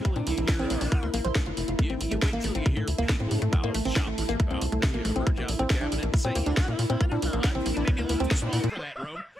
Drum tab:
HH |xxoxxxooxxoxxxox|xxoxxxoxxxoxxxox|xxoxxxoxxxoxxxox|xxoxxxoxxxoxxxox|
SD |----o-------o---|----o-------o---|----o-------o---|----o-------o---|
BD |o---o---o---o---|o---o---o---o---|o---o---o---o---|o---o---o---o---|

HH |xxoxxxoxxxoxxxox|
SD |----o-------o---|
BD |o---o---o---o---|